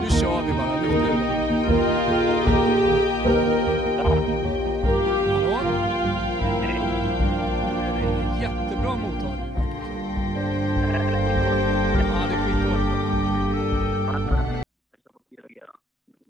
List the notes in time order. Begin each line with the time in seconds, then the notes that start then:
0.09 A#1 D#2 A#3 D#4 G4 A#4 D#5 G5 A#5, taiko
0.30 D#2 D#4
0.49 D#2 G4
0.89 D#2 A#4 D#6
1.09 D#2 D#4
1.28 D#2 G4
1.49 D#2 D#4
1.67 D#2 A#3 F4 A#4, taiko
1.88 D#2 D#4
2.07 D#2 G4
2.27 D#2 D#4
2.45 D#2 G4 A#4, taiko
2.66 D#2 D#4
2.86 D#2 G4
3.25 D#2 A#4 C5
3.46 D#2 D#4
3.66 D#2 G4
3.85 D#2 D#4
4.04 D#2 A#4, taiko
4.25 D#2 D#4
4.44 D#2 G4 C#5
4.65 D#2 D#4
4.83 G1 A#1 G2 F3 A#3 G4 A#4 F5 G5, taiko
5.03 G2 F4
5.23 G1 G2 G4
5.62 G1 G2 F4 A#4
5.83 G2 F4
6.01 G1 G2 G4
6.22 G2 F4
6.41 G1 G2 E4 A#4, taiko
6.61 G2 F4
6.80 G1 G2 G4
7.01 G2 F4
7.19 G1 G2 D4 A#4, taiko
7.40 G2 F4
7.58 G1 G2 G4
7.98 G1 G2 A#4
8.19 G2 F4
8.38 G1 G2 G4
8.59 G2 F4
8.77 G1 G2 A#4, taiko
8.97 G2 F4
9.17 G1 G2 G4
9.37 G2 F4
9.56 G1 G2 A#3 D4 G4 A4 G5 C6 A#6, taiko
10.16 taiko
10.35 D4 C5 D5
10.76 taiko
11.14 F5 D6
11.35 taiko
11.94 A#4, taiko
12.32 G4 A6
12.53 taiko
12.75 G4
13.13 taiko
13.19 D#6
13.53 A4
13.72 taiko
14.31 B1 B2 A3 D4 A4 F#5 B6 C7, taiko